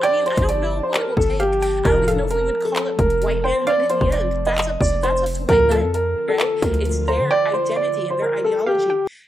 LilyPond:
<<
  \new Staff \with { instrumentName = "Synth pluck" } { \time 4/4 \key f \mixolydian \tempo 4 = 132 g''2 r4 f''8 g''8 | r8 f''2. g''8 | f''2. r4 | r8 a''2. bes''8 |
g''2 r4 f''8 g''8 | }
  \new Staff \with { instrumentName = "Grand piano" } { \time 4/4 \key f \mixolydian d''8 c''8 d''8. c''16 bes'8 a'8 g'4 | bes'8 a'8 bes'8. a'8. bes'4 c''8 | d''8 c''8 d''8. ees''8. d''8 c''8 r8 | bes'8 a'8 bes'8. a'8. bes'4 c''8 |
d''8 c''8 d''8. c''16 bes'8 a'8 g'4 | }
  \new Staff \with { instrumentName = "Ambient pad" } { \clef bass \time 4/4 \key f \mixolydian << { a''1~ | a''1~ | a''1 | f'1~ |
f'1 | } \\ { <f g'>1 | <f c'>1~ | <f c'>1 | <d f>1~ |
<d f>1 | } >> }
  \new Staff \with { instrumentName = "Analog polysynth" } { \clef bass \time 4/4 \key f \mixolydian r1 | <c, a, f>8. r2. r16 | r1 | <d, a, f>8. r2. r16 |
r1 | }
  \new Staff \with { instrumentName = "808-style bass" } { \clef bass \time 4/4 \key f \mixolydian r8. g,,4 r8. g,,4. | f,,4. r4 f,,4~ f,,16 r16 | r8. f,,4.~ f,,16 f,,4. | d,8. f,8. r4 d,4~ d,16 d16 |
r1 | }
  \new DrumStaff \with { instrumentName = "Drums" } \drummode { \time 4/4 hh8 hh16 <hh bd>16 hh4 <hc hh>8 bd8 hh8 hh8 | <hh bd>8 hh8 hh4 <hc hh>8 <hh bd>16 hh16 hh4 | hh8 hh16 bd16 hh4 <hc hh>8 bd8 hh8 hho8 | <hh bd>8 hh8 hh4 <hc hh>8 <hh bd>16 hh16 hh4 |
r4 r4 r4 r4 | }
>>